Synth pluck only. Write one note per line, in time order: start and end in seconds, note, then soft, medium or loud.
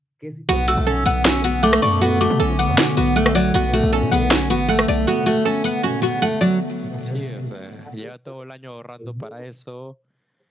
0.49 0.67 F#4 medium
0.68 1.25 F#4 medium
0.87 1.82 A4 medium
1.06 1.62 F#5 medium
1.26 1.43 F#4 loud
1.45 2.00 F#4 medium
1.63 2.58 F#5 medium
1.82 2.78 D5 medium
2.02 2.19 F#4 loud
2.21 2.77 F#4 medium
2.40 3.35 A4 medium
2.59 3.15 F#5 medium
2.78 2.96 F#4 medium
2.97 3.54 F#4 medium
3.16 3.55 F#5 medium
3.35 3.54 D5 medium
3.55 3.72 F#4 loud
3.74 4.30 F#4 medium
3.93 4.88 A4 medium
4.11 4.68 F#5 medium
4.31 4.49 F#4 medium
4.51 5.06 F#4 medium
4.69 5.64 F#5 loud
4.88 5.84 D5 medium
5.07 5.25 F#4 medium
5.26 5.82 F#4 medium
5.45 6.41 A4 medium
5.65 6.21 F#5 medium
5.83 6.02 F#4 medium
6.03 6.60 F#4 medium
6.22 6.60 F#5 loud
6.41 6.60 D5 medium